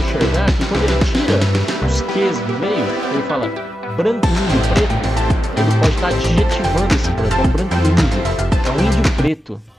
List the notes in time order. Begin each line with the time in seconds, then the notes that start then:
Already playing: C3 G3 C4 D4 E4 G4 B4 E5, riser
0.08 C4, closed hi-hat
0.21 C2 E4, snare
0.34 B4, closed hi-hat
0.48 B3, kick, snare
0.61 C4, snare, closed hi-hat
0.74 C2 C4 E4 G4 B4, snare
0.88 B4, snare, closed hi-hat
1.01 B3, kick, snare
1.15 C4, snare, closed hi-hat
1.28 G2 E4, snare
1.42 B4, snare, closed hi-hat
1.55 snare
1.68 C4, snare, closed hi-hat
1.82 C2
1.95 G4 B4, closed hi-hat
2.08 G3 B3 E4 G4 B4
2.22 B3
2.36 E4
2.49 G4 B4
2.62 G3 B3 E4 G4 D5
2.76 B3
2.89 E4
3.03 G4
3.16 G3
3.29 B3
3.43 E4
3.56 G4
3.83 B3
4.23 G3 A3 C4 E4 G4 A4 C5 A5, kick, crash, downlifter, shaker
4.36 A3, clap, closed hi-hat, shaker
4.49 A1 G5, open hi-hat, shaker
4.63 G4, closed hi-hat, shaker
4.76 kick, snare, clap, shaker
4.90 A2 A3 G5, closed hi-hat, shaker
5.03 A1 C4 A4 C5, open hi-hat, shaker
5.16 C4 E4 G4 A4 C5 A5, closed hi-hat, shaker
5.30 G3, kick, shaker
5.44 A3, closed hi-hat, shaker
5.56 A2 C4 E4 G4 A4 C5 G5, open hi-hat, shaker
5.70 G4, closed hi-hat, shaker
5.83 G3, kick, snare, clap, shaker
5.97 A3 C4 E4 G4 A4 C5, closed hi-hat, shaker
6.10 A1 C4, open hi-hat, shaker
6.24 A1 G4, closed hi-hat, shaker
6.37 F3 C4 E4 F4 A4 C5 A5, kick, shaker
6.50 A3, clap, closed hi-hat, shaker
6.64 F1 G5, open hi-hat, shaker
6.78 F4, closed hi-hat, shaker
6.91 kick, snare, clap, shaker
7.04 F2 A3 G5, closed hi-hat, shaker
7.17 F1 E4 A4 C5, open hi-hat, shaker
7.31 C4 E4 F4 A4 C5 A5, closed hi-hat, shaker
7.44 F3, kick, shaker
7.58 A3, closed hi-hat, shaker
7.71 F2 C4 E4 F4 A4 C5 G5, open hi-hat, shaker
7.85 F4, closed hi-hat, shaker
7.98 F3 F5, kick, snare, clap, shaker
8.11 A3 C4 E4 F4 A4 C5, closed hi-hat, shaker
8.25 F1 E4 E5, open hi-hat, shaker
8.38 F1 F4, closed hi-hat, shaker
8.52 G3 B3 C4 E4 G4 B4 C5 A5, kick, shaker
8.65 C4, clap, closed hi-hat, shaker
8.78 C2 G5, open hi-hat, shaker
8.92 B4, closed hi-hat, shaker
9.05 kick, snare, clap, shaker
9.19 C3 C4 G5, closed hi-hat, shaker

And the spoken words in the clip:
enxergar que quando ele tira os Qs do meio, ele fala branco, índio, preto, ele pode estar adjetivando esse branco, é um branco índio, é um índio preto,